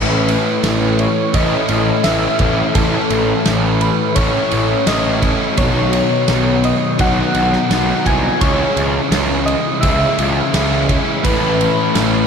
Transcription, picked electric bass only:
0, 0, Header, 1, 2, 480
1, 0, Start_track
1, 0, Tempo, 706714
1, 1871, Time_signature, 4, 2, 24, 8
1, 8328, End_track
2, 0, Start_track
2, 0, Title_t, "Picked electric bass"
2, 0, Program_c, 0, 34
2, 0, Note_on_c, 0, 33, 81
2, 243, Note_off_c, 0, 33, 0
2, 432, Note_on_c, 0, 33, 85
2, 720, Note_off_c, 0, 33, 0
2, 912, Note_on_c, 0, 33, 87
2, 1056, Note_off_c, 0, 33, 0
2, 1150, Note_on_c, 0, 33, 76
2, 1294, Note_off_c, 0, 33, 0
2, 1393, Note_on_c, 0, 33, 82
2, 1536, Note_off_c, 0, 33, 0
2, 1629, Note_on_c, 0, 33, 75
2, 1773, Note_off_c, 0, 33, 0
2, 1870, Note_on_c, 0, 33, 78
2, 2014, Note_off_c, 0, 33, 0
2, 2109, Note_on_c, 0, 33, 82
2, 2253, Note_off_c, 0, 33, 0
2, 2355, Note_on_c, 0, 33, 78
2, 2641, Note_off_c, 0, 33, 0
2, 2830, Note_on_c, 0, 33, 89
2, 2974, Note_off_c, 0, 33, 0
2, 3073, Note_on_c, 0, 33, 82
2, 3216, Note_off_c, 0, 33, 0
2, 3312, Note_on_c, 0, 33, 81
2, 3599, Note_off_c, 0, 33, 0
2, 3791, Note_on_c, 0, 35, 85
2, 4078, Note_off_c, 0, 35, 0
2, 4269, Note_on_c, 0, 35, 81
2, 4558, Note_off_c, 0, 35, 0
2, 4751, Note_on_c, 0, 35, 94
2, 4895, Note_off_c, 0, 35, 0
2, 4991, Note_on_c, 0, 35, 77
2, 5135, Note_off_c, 0, 35, 0
2, 5234, Note_on_c, 0, 35, 86
2, 5377, Note_off_c, 0, 35, 0
2, 5476, Note_on_c, 0, 36, 83
2, 5619, Note_off_c, 0, 36, 0
2, 5717, Note_on_c, 0, 37, 76
2, 5860, Note_off_c, 0, 37, 0
2, 5953, Note_on_c, 0, 37, 83
2, 6097, Note_off_c, 0, 37, 0
2, 6188, Note_on_c, 0, 37, 88
2, 6478, Note_off_c, 0, 37, 0
2, 6679, Note_on_c, 0, 37, 94
2, 6822, Note_off_c, 0, 37, 0
2, 6920, Note_on_c, 0, 37, 74
2, 7062, Note_off_c, 0, 37, 0
2, 7157, Note_on_c, 0, 37, 80
2, 7445, Note_off_c, 0, 37, 0
2, 7641, Note_on_c, 0, 33, 85
2, 7928, Note_off_c, 0, 33, 0
2, 8120, Note_on_c, 0, 33, 79
2, 8328, Note_off_c, 0, 33, 0
2, 8328, End_track
0, 0, End_of_file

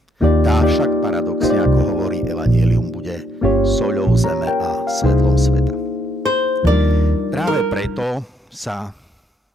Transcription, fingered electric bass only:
0, 0, Header, 1, 3, 480
1, 0, Start_track
1, 0, Key_signature, -3, "major"
1, 0, Tempo, 802139
1, 133, Time_signature, 4, 2, 24, 8
1, 4807, End_track
2, 0, Start_track
2, 0, Title_t, "Fingered electric bass"
2, 0, Program_c, 0, 33
2, 133, Note_on_c, 0, 39, 83
2, 422, Note_off_c, 0, 39, 0
2, 992, Note_on_c, 0, 36, 57
2, 1069, Note_off_c, 0, 36, 0
2, 1470, Note_on_c, 0, 34, 71
2, 1654, Note_off_c, 0, 34, 0
2, 2053, Note_on_c, 0, 31, 93
2, 2237, Note_off_c, 0, 31, 0
2, 2433, Note_on_c, 0, 34, 75
2, 2510, Note_off_c, 0, 34, 0
2, 3013, Note_on_c, 0, 36, 81
2, 3380, Note_off_c, 0, 36, 0
2, 3976, Note_on_c, 0, 39, 85
2, 4265, Note_off_c, 0, 39, 0
2, 4807, End_track
3, 0, Start_track
3, 0, Title_t, "Muted fingered electric bass strokes"
3, 855, Note_on_c, 9, 29, 38
3, 915, Note_off_c, 9, 29, 0
3, 1333, Note_on_c, 9, 29, 40
3, 1393, Note_off_c, 9, 29, 0
3, 4693, Note_on_c, 9, 29, 37
3, 4753, Note_off_c, 9, 29, 0
3, 4807, End_track
0, 0, End_of_file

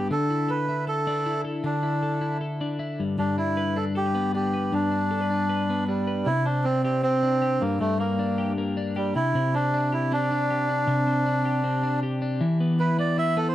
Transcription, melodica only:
0, 0, Header, 1, 2, 480
1, 0, Start_track
1, 0, Tempo, 384615
1, 129, Time_signature, 4, 2, 24, 8
1, 16898, End_track
2, 0, Start_track
2, 0, Title_t, "Melodica"
2, 0, Program_c, 0, 22
2, 146, Note_on_c, 0, 69, 97
2, 622, Note_on_c, 0, 71, 91
2, 631, Note_off_c, 0, 69, 0
2, 1062, Note_off_c, 0, 71, 0
2, 1098, Note_on_c, 0, 69, 100
2, 1764, Note_off_c, 0, 69, 0
2, 2062, Note_on_c, 0, 62, 76
2, 2967, Note_off_c, 0, 62, 0
2, 3977, Note_on_c, 0, 62, 85
2, 4198, Note_off_c, 0, 62, 0
2, 4219, Note_on_c, 0, 64, 90
2, 4698, Note_on_c, 0, 69, 79
2, 4710, Note_off_c, 0, 64, 0
2, 4805, Note_off_c, 0, 69, 0
2, 4952, Note_on_c, 0, 67, 108
2, 5390, Note_off_c, 0, 67, 0
2, 5436, Note_on_c, 0, 67, 92
2, 5910, Note_on_c, 0, 62, 92
2, 5919, Note_off_c, 0, 67, 0
2, 7293, Note_off_c, 0, 62, 0
2, 7331, Note_on_c, 0, 55, 76
2, 7813, Note_on_c, 0, 64, 112
2, 7828, Note_off_c, 0, 55, 0
2, 8055, Note_on_c, 0, 62, 90
2, 8062, Note_off_c, 0, 64, 0
2, 8286, Note_on_c, 0, 60, 91
2, 8302, Note_off_c, 0, 62, 0
2, 8510, Note_off_c, 0, 60, 0
2, 8528, Note_on_c, 0, 60, 82
2, 8753, Note_off_c, 0, 60, 0
2, 8772, Note_on_c, 0, 60, 101
2, 9492, Note_on_c, 0, 58, 84
2, 9516, Note_off_c, 0, 60, 0
2, 9717, Note_off_c, 0, 58, 0
2, 9736, Note_on_c, 0, 57, 97
2, 9959, Note_off_c, 0, 57, 0
2, 9974, Note_on_c, 0, 58, 76
2, 10645, Note_off_c, 0, 58, 0
2, 11184, Note_on_c, 0, 55, 86
2, 11404, Note_off_c, 0, 55, 0
2, 11424, Note_on_c, 0, 64, 105
2, 11910, Note_on_c, 0, 62, 105
2, 11914, Note_off_c, 0, 64, 0
2, 12397, Note_off_c, 0, 62, 0
2, 12398, Note_on_c, 0, 64, 93
2, 12633, Note_off_c, 0, 64, 0
2, 12644, Note_on_c, 0, 62, 101
2, 14976, Note_off_c, 0, 62, 0
2, 15971, Note_on_c, 0, 71, 89
2, 16192, Note_off_c, 0, 71, 0
2, 16217, Note_on_c, 0, 74, 91
2, 16435, Note_off_c, 0, 74, 0
2, 16456, Note_on_c, 0, 76, 126
2, 16691, Note_on_c, 0, 69, 93
2, 16698, Note_off_c, 0, 76, 0
2, 16830, Note_off_c, 0, 69, 0
2, 16831, Note_on_c, 0, 72, 73
2, 16898, Note_off_c, 0, 72, 0
2, 16898, End_track
0, 0, End_of_file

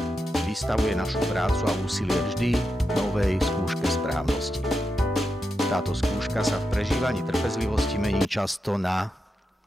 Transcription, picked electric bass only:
0, 0, Header, 1, 2, 480
1, 0, Start_track
1, 0, Tempo, 437318
1, 856, Time_signature, 4, 2, 24, 8
1, 9055, End_track
2, 0, Start_track
2, 0, Title_t, "Picked electric bass"
2, 0, Program_c, 0, 34
2, 0, Note_on_c, 0, 40, 88
2, 143, Note_off_c, 0, 40, 0
2, 191, Note_on_c, 0, 52, 83
2, 348, Note_off_c, 0, 52, 0
2, 381, Note_on_c, 0, 40, 81
2, 502, Note_off_c, 0, 40, 0
2, 671, Note_on_c, 0, 36, 84
2, 749, Note_off_c, 0, 36, 0
2, 768, Note_on_c, 0, 37, 69
2, 845, Note_off_c, 0, 37, 0
2, 863, Note_on_c, 0, 38, 91
2, 1106, Note_off_c, 0, 38, 0
2, 1151, Note_on_c, 0, 36, 85
2, 1309, Note_off_c, 0, 36, 0
2, 1339, Note_on_c, 0, 33, 81
2, 1584, Note_off_c, 0, 33, 0
2, 1635, Note_on_c, 0, 31, 93
2, 2038, Note_off_c, 0, 31, 0
2, 2112, Note_on_c, 0, 43, 82
2, 2190, Note_off_c, 0, 43, 0
2, 2205, Note_on_c, 0, 31, 78
2, 2284, Note_off_c, 0, 31, 0
2, 2299, Note_on_c, 0, 35, 82
2, 2422, Note_off_c, 0, 35, 0
2, 2593, Note_on_c, 0, 33, 81
2, 2672, Note_off_c, 0, 33, 0
2, 2685, Note_on_c, 0, 34, 78
2, 2765, Note_off_c, 0, 34, 0
2, 2783, Note_on_c, 0, 35, 94
2, 3027, Note_off_c, 0, 35, 0
2, 3076, Note_on_c, 0, 33, 93
2, 3233, Note_off_c, 0, 33, 0
2, 3265, Note_on_c, 0, 32, 84
2, 3588, Note_off_c, 0, 32, 0
2, 3642, Note_on_c, 0, 30, 74
2, 3741, Note_on_c, 0, 40, 90
2, 3758, Note_off_c, 0, 30, 0
2, 3987, Note_off_c, 0, 40, 0
2, 4032, Note_on_c, 0, 52, 83
2, 4191, Note_off_c, 0, 52, 0
2, 4223, Note_on_c, 0, 40, 76
2, 4345, Note_off_c, 0, 40, 0
2, 4516, Note_on_c, 0, 36, 83
2, 4594, Note_off_c, 0, 36, 0
2, 4605, Note_on_c, 0, 37, 72
2, 4685, Note_off_c, 0, 37, 0
2, 4703, Note_on_c, 0, 38, 86
2, 4948, Note_off_c, 0, 38, 0
2, 4993, Note_on_c, 0, 36, 81
2, 5180, Note_off_c, 0, 36, 0
2, 5180, Note_on_c, 0, 33, 88
2, 5426, Note_off_c, 0, 33, 0
2, 5471, Note_on_c, 0, 31, 91
2, 5875, Note_off_c, 0, 31, 0
2, 5951, Note_on_c, 0, 43, 79
2, 6233, Note_off_c, 0, 43, 0
2, 6430, Note_on_c, 0, 31, 80
2, 6510, Note_off_c, 0, 31, 0
2, 6520, Note_on_c, 0, 35, 89
2, 6602, Note_off_c, 0, 35, 0
2, 6623, Note_on_c, 0, 35, 93
2, 6867, Note_off_c, 0, 35, 0
2, 6906, Note_on_c, 0, 33, 90
2, 7067, Note_off_c, 0, 33, 0
2, 7103, Note_on_c, 0, 32, 89
2, 7426, Note_off_c, 0, 32, 0
2, 7486, Note_on_c, 0, 30, 75
2, 7578, Note_on_c, 0, 40, 94
2, 7595, Note_off_c, 0, 30, 0
2, 7824, Note_off_c, 0, 40, 0
2, 7868, Note_on_c, 0, 52, 86
2, 8027, Note_off_c, 0, 52, 0
2, 8051, Note_on_c, 0, 40, 81
2, 8177, Note_off_c, 0, 40, 0
2, 8345, Note_on_c, 0, 36, 88
2, 8426, Note_off_c, 0, 36, 0
2, 8444, Note_on_c, 0, 37, 81
2, 8523, Note_off_c, 0, 37, 0
2, 8535, Note_on_c, 0, 38, 89
2, 8781, Note_off_c, 0, 38, 0
2, 8824, Note_on_c, 0, 36, 89
2, 8985, Note_off_c, 0, 36, 0
2, 9010, Note_on_c, 0, 33, 87
2, 9055, Note_off_c, 0, 33, 0
2, 9055, End_track
0, 0, End_of_file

